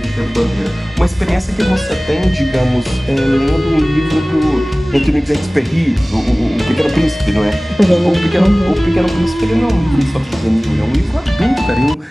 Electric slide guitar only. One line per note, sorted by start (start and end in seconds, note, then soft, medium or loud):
0.00 0.95 D#5 medium
1.62 1.76 B4 medium
1.76 1.91 C#5 medium
1.92 3.13 D#5 medium
3.18 3.32 B4 medium
3.33 3.78 G#4 medium
3.81 5.01 F#4 loud
6.61 6.75 A4 medium
6.78 6.91 C#5 medium
6.94 8.13 D#5 medium
8.16 8.31 A4 loud
8.32 8.76 G#4 medium
8.79 9.99 E4 loud
11.28 11.42 D5 loud
11.41 11.57 F#5 medium
11.57 11.87 A5 medium
11.91 11.95 B5 medium